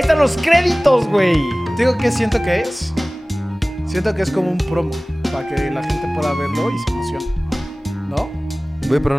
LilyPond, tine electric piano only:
\new Staff \with { instrumentName = "Tine electric piano" } { \time 7/8 \key des \lydian \tempo 4 = 92 g'4 f'4 f'4 des'8 | f'4 ees'4 ees'4 c'8 | g'4 f'4 f'4 des'8 | f'4 ees'4 ees'4 c'8 | }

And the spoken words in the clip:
están los créditos, güey. Digo que siento que es. Siento que es como un promo. Para que la gente pueda verlo y se emocione. ¿No? Güey, pero